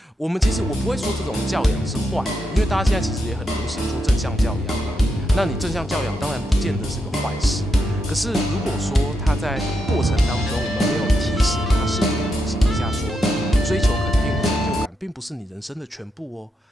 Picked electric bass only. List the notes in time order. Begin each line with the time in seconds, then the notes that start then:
0.42 D1
0.73 C2
1.05 D1
1.35 C2
1.64 D2
1.96 C2
2.27 A1
2.56 D1
2.87 D1
3.18 D1
3.48 D1
3.78 D1
4.08 D1
4.39 D1
4.69 D1
5.00 F1
5.29 G1
5.60 F1
5.90 G1
6.22 F1
6.52 G2
6.82 F1
7.13 D2
7.44 G1
7.74 G1
8.05 G1
8.35 G1
8.66 G1
8.96 G1
9.26 G1
9.57 G1
9.87 A#1
10.19 D1
10.79 A1
11.10 D1
11.40 D1
11.71 D1
12.01 D1
12.32 D1
12.61 D1
13.23 A1
13.53 D1
13.84 D1
14.14 D1
14.44 D1
14.75 D1